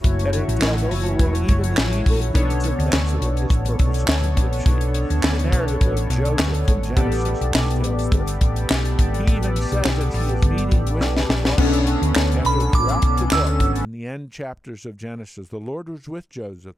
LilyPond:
<<
  \new Staff \with { instrumentName = "Synth bell" } { \time 4/4 \key b \minor \tempo 4 = 104 r1 | r1 | r1 | r1 |
r1 | r4. b''8 d'''4 e'''4 | }
  \new Staff \with { instrumentName = "Analog polysynth" } { \time 4/4 \key b \minor <a e' fis' cis''>1 | <b d' a' cis''>1~ | <b d' a' cis''>1 | <b g' a' d''>1~ |
<b g' a' d''>1 | <b cis' d' a'>1 | }
  \new Staff \with { instrumentName = "Fingered electric bass" } { \clef bass \time 4/4 \key b \minor fis,,8. a,,16 a,,8 fis,,8 e,,8 fis,,8 a,,8 ais,,8 | b,,8. d,16 d,8 b,,8 a,,8 b,,8 d,8 ais,,8 | b,,8. d,16 d,8 b,,8 a,,8 b,,8 d,8 gis,,8 | a,,8. b,,16 b,,8 a,,8 g,,8 a,,8 b,,8 gis,,8 |
a,,8. b,,16 b,,8 a,,8 g,,8 a,,8 b,,8 ais,,8 | b,,8. d,16 d,8 b,,8 a,,8 b,,8 d,8 gis,,8 | }
  \new DrumStaff \with { instrumentName = "Drums" } \drummode { \time 4/4 <hh bd>16 hh16 hh16 hh16 <hc sn>16 hh16 hho16 hh16 <hh bd>16 hh16 <hh bd>16 hh16 <hc sn>16 hh16 <hho bd>16 hh16 | <hh bd>16 hh16 hh16 hh16 <hc sn>16 hh16 hh16 hh16 <hh bd>16 hh16 <hh bd>16 hh16 <hc sn>16 hh16 <hh bd>16 hh16 | <hh bd>16 hh16 hh16 hh16 <hc sn>16 hh16 <hh bd>16 hh16 <hh bd>16 hh16 hh16 hh16 <hc sn>16 hh16 <hh bd>16 hh16 | <hh bd>16 hh16 hh16 hh16 <hc sn>16 hh16 hh16 hh16 <hh bd>16 hh16 <hh bd>16 hh16 <hc sn>16 hh16 <hh bd>16 hh16 |
<hh bd>16 hh16 hh16 hh16 <hc sn>16 hh16 hho16 hh16 <hh bd>16 hh16 <hh bd>16 hh16 sn16 sn16 sn16 sn16 | <cymc bd>16 hh16 hh16 hh16 <hc sn>16 hh16 hh16 hh16 <hh bd>16 hh16 <hh bd>16 hh16 <hc sn>16 hh16 <hh bd>16 hh16 | }
>>